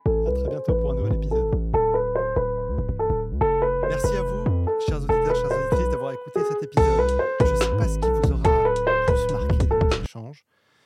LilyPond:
<<
  \new Staff \with { instrumentName = "Grand piano" } { \time 4/4 \key a \minor \tempo 4 = 143 a'8 b'8 c''8 b'4. a'8 r8 | a'8 b'8 c''8 b'4. a'8 r8 | a'8 b'8 c''8 b'4. a'8 r8 | a'8 b'8 c''8 b'4. gis'8 r8 |
a'8 b'8 c''8 b'4. a'8 r8 | a'8 b'8 c''8 b'4. a'8 r8 | }
  \new Staff \with { instrumentName = "808-style bass" } { \clef bass \time 4/4 \key a \minor a,,8 c,8 r8 a,,8. a,16 gis,,8 b,,16 gis,,16 a,,8 | d,,4. d,,8. d,16 d,,16 c,,8 d,,8 d,16 | f,,4. f,,4 f,8 r8 f,,8 | e,,8. d,,8. b,,8 r2 |
a,,8 c,8 r8 a,,8. a,16 gis,,8 b,,16 gis,,16 a,,8 | d,,4. d,,8. d,16 d,,16 c,,8 d,,8 d,16 | }
  \new DrumStaff \with { instrumentName = "Drums" } \drummode { \time 4/4 r4 r4 r4 r4 | r4 r4 r4 r4 | r4 r4 r4 r4 | r4 r4 r4 r4 |
<cymc hh bd>8. hh16 r8 <hh bd>8 <hc hh sn>4 hh8 <hh bd>8 | <hh bd>8. hh16 r8 <hh bd>8 hh8 bd16 <hh bd>16 r16 bd16 <hc hh sn>8 | }
>>